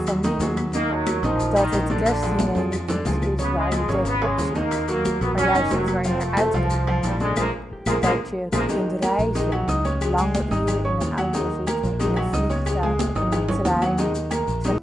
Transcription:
Already playing: D#2 D#3 F#3 F#4 G#4
0.07 high bongo, high conga, low conga, high timbale, claves, maracas
0.24 D#3 D#4 D#5, high bongo, high conga, low conga, high timbale, maracas
0.40 D#2 F#3 F#4 G#4, high bongo, low bongo, high conga, low timbale, maracas
0.57 high bongo, high conga, high timbale, claves, maracas
0.73 D#3 A#3 D#4 D#5, high bongo, high conga, maracas
0.90 F#3, high conga
1.06 F#3 F#4 A#4, high bongo, high conga, high timbale, low timbale, claves, maracas
1.23 A#1 D#3 F3 D#4 D#5, high conga, high timbale, maracas
1.40 high bongo, high conga, maracas
1.56 D#3 D#4 D#5, high conga, high timbale, claves, maracas
1.72 A#1, high bongo, low bongo, high conga, high timbale, low timbale, maracas
1.89 D3 D4 D5, high conga, maracas
2.06 high bongo, high conga, high timbale, claves, maracas
2.22 F3 F4 G#4, high bongo, high conga, high timbale, maracas
2.39 high bongo, high conga, high timbale, maracas
2.55 F2 F3 F4 G#4, high conga, high timbale, maracas
2.72 high bongo, high conga, low conga, claves, maracas
2.88 D3 D4 D5, high bongo, high conga, low timbale, maracas
3.05 C#2 F3 F4 G#4, high bongo, low bongo, high conga, low timbale, maracas
3.22 high bongo, high conga, low timbale, claves, maracas
3.38 C#3 B3 C#4 C#5, high bongo, high conga, maracas
3.56 G#3, high conga
3.72 F3 F4 G#4, high bongo, high conga, high timbale, low timbale, claves, maracas
3.88 G#1 C#3 A#3 C#4 C#5, high conga, high timbale, maracas
4.05 B3, high bongo, high conga, maracas
4.22 C#3 G#3 C#4 C#5, high conga, high timbale, claves
4.38 D#2, high bongo, low bongo, high conga, high timbale, low timbale, maracas
4.55 D#3 A#3 D#4 D#5, high conga, maracas
4.71 high bongo, high conga, high timbale, claves, maracas
4.88 F#3 A#3 F#4 A#4, high bongo, high conga, high timbale, maracas
5.05 high bongo, high conga, low timbale, maracas
5.21 A#1 F#3 B3 F#4 A#4, high conga, high timbale, maracas
5.38 C#4, high bongo, high conga, low conga, high timbale, claves, maracas
5.54 F#1 D#3 D#4 D#5, high bongo, high conga, high timbale, maracas
5.71 F1 F#3 F#4 A#4, high bongo, low bongo, high conga, low timbale, maracas
5.88 high bongo, high conga, high timbale, claves, maracas
6.04 F3 C4 F4 F5, high bongo, high conga, maracas
6.20 A3, high conga, maracas
6.37 A3 A4 C5, high bongo, high conga, high timbale, low timbale, claves, maracas
6.54 C2 F3 F4 F5, high conga, high timbale, maracas
6.70 high bongo, high conga, maracas
6.87 F3 F4 F5, high conga, high timbale, claves
7.03 A#1 G3, high bongo, low bongo, high conga, high timbale, low timbale, maracas
7.20 D3 G#3 D4 D5, high conga, maracas
7.36 A#1 F3 G#3 A#3 F4 G#4 A#4, low bongo, high conga, high timbale, claves, maracas
7.86 A#1 F3 G#3 A#3 F4 G#4 A#4, low bongo, high conga, high timbale, claves, maracas
8.03 A#1 F3 G#3 A#3 F4 G#4 A#4, low bongo, high conga, high timbale, claves, maracas
8.52 A#1 F3 G#3 A#3 F4 G#4 A#4, low bongo, high conga, high timbale, claves, maracas
8.69 D#3 D#4 D#5, cowbell, high conga, low agogo, maracas
8.86 high conga
9.02 A#3 A#4 A#5, cowbell, high conga, low timbale, low agogo, claves, maracas
9.19 A#1, cowbell, high conga, maracas
9.35 D#3 D#4 D#5, cowbell, high conga, low agogo, maracas
9.52 F#3 F#4 F#5, high conga, low agogo, claves
9.68 C#2 D#4 D#5 D#6, cowbell, high conga, low timbale, maracas
9.85 C#4 C#5 C#6, cowbell, high conga, low agogo, maracas
10.01 cowbell, high conga, low agogo, claves, maracas
10.18 G#3 G#4 G#5, high conga, maracas
10.35 cowbell, high conga, low timbale, low agogo, maracas
10.51 G#1 D#4 D#5 D#6, cowbell, high conga, low agogo, maracas
10.67 cowbell, high conga, low conga, low agogo, claves, maracas
10.84 C#4 C#5 C#6, high conga
11.01 D#2, cowbell, high conga, low timbale, low agogo, maracas
11.17 F#3 F#4 F#5, high conga, low agogo, claves, maracas
11.33 D#3 D#4 D#5, cowbell, high conga, low agogo, maracas
11.51 high conga
11.67 A#3 A#4 A#5, cowbell, high conga, low timbale, low agogo, claves, maracas
11.83 A#1, cowbell, high conga, maracas
11.99 D#3 D#4 D#5, cowbell, high conga, low agogo, maracas
12.16 F#3 F#4 F#5, high conga, low agogo, claves
12.33 C#2 D#4 D#5 D#6, cowbell, high conga, low timbale, maracas
12.49 C#4 C#5 C#6, cowbell, high conga, low agogo, maracas
12.66 cowbell, high conga, high timbale, low agogo, claves, maracas
12.83 G#3 G#4 G#5, high conga, high timbale
12.99 cowbell, high conga, high timbale, low agogo, maracas
13.15 G#1 D#4 D#5 D#6, cowbell, high conga, low timbale, low agogo, maracas
13.32 cowbell, high conga, low conga, low timbale, low agogo, claves, maracas
13.49 C#4 C#5 C#6, high conga, low conga, low timbale
13.65 D#2, cowbell, high conga, low timbale, low agogo, maracas
13.82 F#3 F#4 F#5, high conga, low timbale, low agogo, claves, maracas
13.98 D#3 D#4 D#5, cowbell, high conga, low agogo, maracas
14.15 high conga, maracas
14.31 A#3 A#4 A#5, cowbell, high conga, low timbale, low agogo, claves, maracas
14.48 A#1, cowbell, high conga, maracas
14.64 D#3 D#4 D#5, cowbell, high conga, low agogo, maracas

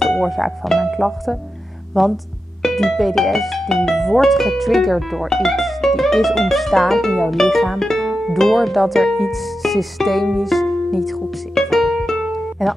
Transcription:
0.02 F#5
0.71 E5
2.65 B4
2.83 E5
3.18 G5
3.35 F#5
3.52 G5
3.71 F#5
3.88 E5
4.23 C#5
4.40 B4
4.74 F#4
5.32 F#5
5.45 G5
5.59 F5
5.69 D#5
5.84 C#5
5.99 D5
6.12 D#5
6.24 E5
6.37 F5
6.51 D#5
6.66 D5
6.76 C5
6.91 A#4
7.04 A4
7.40 D5
7.55 A#4
7.82 G#4
7.90 A4
8.41 C5
8.96 A#4
9.65 G#4
10.00 G4
10.52 F4
11.57 C#5
11.73 A#4
12.09 A4

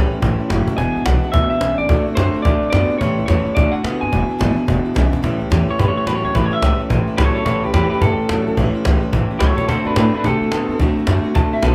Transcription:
Already playing: A2 E3 G3 C#4 E4
0.12 G3 C#4 E4, muted upright bass stroke, cajon slap
0.22 A1 A2 E3 G3 C#4 E4, cajon bass
0.39 G3 C#4 E4, muted upright bass stroke, cajon slap
0.50 F#1 A2 E3 F#3 G3 C#4 E4, cajon slap
0.67 G3 C#4 E4, muted upright bass stroke, cajon bass
0.78 E1 E2 B2 E3 G#3 D4 E4 G#5, cajon bass
0.95 G#1 E3 G#3 D4 E4, cajon slap
1.06 B1 E2 B2 E3 G#3 D4 E4 F#5, cajon slap
1.23 E3 G#3 D4 E4, muted upright bass stroke, cajon slap
1.32 D2 E2 B2 E3 G#3 D4 E5, cajon bass
1.36 E4
1.50 E3 G#3 D4 E4 E5, muted upright bass stroke, cajon slap
1.61 B1 E2 B2 C#3 E3 G#3 D4 E4, cajon slap
1.78 A1 E3 G#3 D4 E4 D5, cajon slap
1.89 D2 D3 A3 C4 F#4, cajon bass
2.06 A3 C4 F#4, muted upright bass stroke, cajon slap
2.15 F#2 D3 A3 C5, cajon slap
2.20 C4 F#4
2.34 A3 C4 F#4, muted upright bass stroke, cajon slap
2.42 D2 D3 A3 D5, cajon bass
2.47 C4 F#4
2.62 A3 C4 F#4, muted upright bass stroke, cajon slap
2.70 F#2 D3 A3 B3 C4 F#4 D5, cajon slap
2.90 A3 C4 F#4, muted upright bass stroke, cajon slap
2.98 A1 A2 E3 G3 C#5, cajon bass
3.03 C#4 E4
3.18 C#2 G3 C#4 E4, cajon slap
3.26 E2 A2 E3 G3 C#4 E4 C#5, cajon slap
3.45 G3 C#4 E4, muted upright bass stroke, cajon slap
3.55 D2 D3 A3 C4 F#4 D5, cajon bass
3.72 A3 C4 F#4 F#5, muted upright bass stroke, cajon slap
3.84 A2 D3 A3 B3 C4 F#4, cajon slap
4.01 G2 A3 C4 F#4 G#5, cajon slap
4.12 E1 E2 B2 E3 G#3 D4 E4, cajon bass
4.29 E3 G#3 D4 E4, muted upright bass stroke, cajon slap
4.39 G#1 E2 B2 E3 G#3 D4 E4, cajon slap
4.56 E3 G#3 D4 E4, muted upright bass stroke, cajon slap
4.67 E1 E2 B2 E3 G#3 D4 E4, cajon bass
4.84 E3 G#3 D4 E4, muted upright bass stroke, cajon slap
4.94 B1 E2 B2 C#3 E3 G#3 D4 E4, cajon slap
5.12 E3 G#3 D4 E4, cajon bass
5.22 A1 A2 E3 G3 C#4 E4, cajon bass
5.40 C#2 G3 C#4 E4
5.50 E2 A2 E3 G3 C#4 E4, cajon slap
5.68 G3 C#4 E4 C#5, muted upright bass stroke
5.78 G2 A2 E3 G3 C#4 E4 B4, cajon bass
5.88 C#5
5.96 G3 C#4 E4 C#5, muted upright bass stroke
6.07 E2 A2 E3 F#3 G3 C#4 E4 B4, cajon slap
6.15 C#5
6.24 D2 G3 C#4 E4 C#5
6.34 A1 A2 E3 G3 C#4 E4 B4, cajon bass
6.44 C#5
6.51 G3 C#4 E4 E5, muted upright bass stroke
6.62 C#2 A2 E3 G3 C#4 E4, cajon slap
6.79 G3 C#4 E4, muted upright bass stroke
6.89 A1 A2 E3 G3 C#4 E4, cajon bass
7.07 G3 C#4 E4, muted upright bass stroke
7.17 C#2 A2 E3 F#3 G3 C#4 E4 A4 C#5, cajon slap
7.34 C#4 E4 A4 C#5, muted upright bass stroke
7.38 G3
7.45 A1 A2 E3 G3 C#4 E4 A4 C#5, cajon bass
7.63 C#2 G3 C#4 E4 G4 B4
7.74 E2 A2 E3 G3 C#4 E4 G4 B4, cajon slap
7.90 C#4 E4 G4 B4, muted upright bass stroke
7.94 G3
8.01 G2 A2 E3 G3 C#4 A4, cajon bass
8.05 E4
8.19 G3 C#4 E4, muted upright bass stroke
8.29 E2 A2 E3 F#3 G3 C#4 E4, cajon slap
8.47 D2 G3 C#4 E4
8.57 A1 A2 E3 G3 C#4 E4, cajon bass
8.74 G3 C#4 E4, muted upright bass stroke
8.85 C#2 A2 E3 G3 C#4 E4, cajon slap
9.01 G3 C#4 E4, muted upright bass stroke
9.12 A1 A2 E3 G3 C#4 E4, cajon bass
9.31 G3 C#4 E4, muted upright bass stroke
9.39 C#2 A2 E3 F#3 G3 C#4 E4 A4 C#5, cajon slap
9.57 G3 C#4 E4 A4 C#5, muted upright bass stroke, cajon bass
9.68 D2 D3 A3 C4 F#4 A4 C5, cajon bass
9.85 F#2 A3 C4 D4 F#4 B4
9.96 A2 D3 A3 C4 D4 F#4 B4, cajon slap
10.13 A3 C4 D4 F#4 B4, muted upright bass stroke
10.24 C3 D3 A3 C4 F#4 A4, cajon bass
10.41 A3 C4 F#4, muted upright bass stroke
10.52 A2 D3 A3 B3 C4 F#4, cajon slap
10.69 G2 A3 C4 F#4
10.79 D2 D3 A3 C4 F#4, cajon bass
10.97 A3 C4 F#4, muted upright bass stroke
11.07 F#2 D3 A3 C4 F#4, cajon slap
11.24 A3 C4 F#4, muted upright bass stroke
11.34 D2 D3 A3 C4 F#4 A5, cajon bass
11.52 A3 C4 F#4 E5, muted upright bass stroke
11.62 B1 D3 A3 B3 C4 F#4 A5, cajon slap

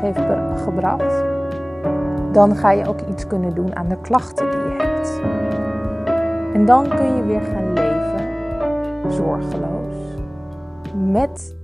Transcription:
Already playing: D3 F#3 C#4 E4 F#4 E5 F#5
0.16 D3 F#3 C#4 E4 E5
1.00 C#4 C#5
1.84 D3 F#3 D4 C#5 D5
4.38 C#4 C#5
4.80 D#4 D#5
5.23 A2 G#3 C#4
6.07 E4 E5
6.91 A2 G#3 C#4 D#4 D#5
7.77 E4 E5
8.60 D4 D5
9.04 D3 F#3 C#5

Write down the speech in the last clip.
heeft gebracht, dan ga je ook iets kunnen doen aan de klachten die je hebt. En dan kun je weer gaan leven zorgeloos met